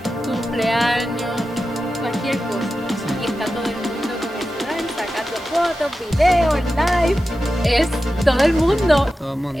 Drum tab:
CC |----------------|----------------|----------------|----------------|
HH |x-x-x-x-x-x-x-x-|x-x-x-x-x-x-x-x-|x-x-x-x-x-x-x-x-|x-x-x-x-x-x-----|
CP |----------------|----------------|----------------|----------------|
SD |o--o--o-o-----o-|o-----o-o--o--o-|o-o-o-o-o-o-o-o-|oooooooooooo--o-|
T1 |----------------|----------------|----------------|------------oo--|
T2 |----------------|----------------|----------------|---------------o|
BD |----------------|----------------|----------------|----------------|

CC |x---------------|----------------|
HH |x-x-x-x-x-x-x-x-|x-x-x-x-x-x-x-x-|
CP |--------x-------|---x----x-------|
SD |----------------|---r-----------r|
T1 |----------------|----------------|
T2 |----------------|----------------|
BD |o----------o----|o-----o---o---o-|